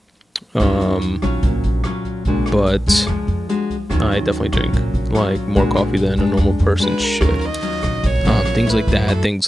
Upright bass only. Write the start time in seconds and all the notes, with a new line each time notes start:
0.60 D#2
1.22 A#1
1.43 A#1
1.64 A#1
2.26 A#1
2.87 F2
3.08 F2
3.27 F2
3.91 D#2
4.53 A#1
4.73 A#1
4.94 A#1
5.56 A#1
6.17 F2
6.38 F2
6.60 F2
7.21 D#2
7.83 A#1
8.04 A#1
8.24 A#1
8.87 F#2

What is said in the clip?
um, but I definitely drink like more coffee than a normal person should. Um, things like that, things